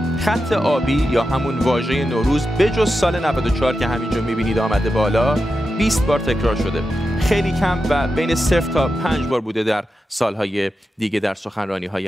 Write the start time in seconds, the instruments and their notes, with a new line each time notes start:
Already playing: fingered electric bass E2, overdriven electric guitar E2 B2 E3, lead electric guitar F#5
0.04 snare, closed hi-hat
0.20 fingered electric bass E2
0.34 overdriven electric guitar E2 B2 E3, snare, closed hi-hat
0.43 lead electric guitar E5
0.51 fingered electric bass G#2, closed hi-hat
0.67 overdriven electric guitar E2 B2 E3, lead electric guitar E5, closed hi-hat
0.83 fingered electric bass C#2
0.98 overdriven electric guitar E2 B2 E3, lead electric guitar E5, kick, closed hi-hat
1.29 fingered electric bass C#2, closed hi-hat
1.61 fingered electric bass E2, overdriven electric guitar E2 B2 E3, snare, closed hi-hat
1.92 fingered electric bass E2, overdriven electric guitar E2 B2 E3, lead electric guitar G#5, closed hi-hat
2.09 closed hi-hat
2.23 fingered electric bass A1, overdriven electric guitar A2 E3 A3, lead electric guitar F#5, kick, closed hi-hat
2.56 closed hi-hat
2.72 fingered electric bass A1
2.86 overdriven electric guitar A2 E3 A3, snare, closed hi-hat
3.03 fingered electric bass C#2, closed hi-hat
3.17 overdriven electric guitar A2 E3 A3, lead electric guitar E5, closed hi-hat
3.33 fingered electric bass F#1
3.49 overdriven electric guitar A2 E3 A3, lead electric guitar E5, kick, closed hi-hat
3.79 fingered electric bass F#1, closed hi-hat
3.96 snare, closed hi-hat
4.11 fingered electric bass A1, overdriven electric guitar A2 E3 A3, snare, closed hi-hat
4.28 closed hi-hat
4.41 fingered electric bass F#1, overdriven electric guitar A2 E3 A3, lead electric guitar G#5, closed hi-hat
4.58 closed hi-hat
4.73 fingered electric bass A1, overdriven electric guitar A2 E3 A3, kick, closed hi-hat
4.90 closed hi-hat
5.04 lead electric guitar F#5, closed hi-hat
5.19 fingered electric bass A1
5.36 overdriven electric guitar A2 E3 A3, lead electric guitar E5, snare, closed hi-hat
5.50 fingered electric bass C#2, closed hi-hat
5.66 overdriven electric guitar A2 E3 A3, lead electric guitar E5, closed hi-hat
5.81 fingered electric bass F#1
5.97 overdriven electric guitar A2 E3 A3, lead electric guitar C#5, kick, closed hi-hat
6.27 fingered electric bass F#1, closed hi-hat
6.44 kick, snare
6.59 fingered electric bass F#1, overdriven electric guitar A2 E3 A3, snare, closed hi-hat
6.89 fingered electric bass E1, overdriven electric guitar A2 E3 A3, lead electric guitar G#5, closed hi-hat
7.07 closed hi-hat
7.21 fingered electric bass E1, overdriven electric guitar E2 B2 E3, lead electric guitar F#5, kick, crash
7.53 closed hi-hat
7.68 fingered electric bass E1
7.84 overdriven electric guitar E2 B2 E3, snare, closed hi-hat
8.00 fingered electric bass G#1, closed hi-hat
8.15 overdriven electric guitar E2 B2 E3, lead electric guitar E5, closed hi-hat
8.31 fingered electric bass C#2
8.46 overdriven electric guitar E2 B2 E3, lead electric guitar E5, kick, closed hi-hat
8.77 fingered electric bass C#2, closed hi-hat
8.95 snare, closed hi-hat
9.08 fingered electric bass E1, overdriven electric guitar E2 B2 E3, closed hi-hat
9.12 snare
9.27 closed hi-hat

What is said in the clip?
خط آبی یا همون واژه نوروز بجز سال 94 که همینجا می‌بینید آمده بالا 20 بار تکرار شده. خیلی کم و بین صفر تا پنج بار بوده در سالهای دیگه در سخنرانی های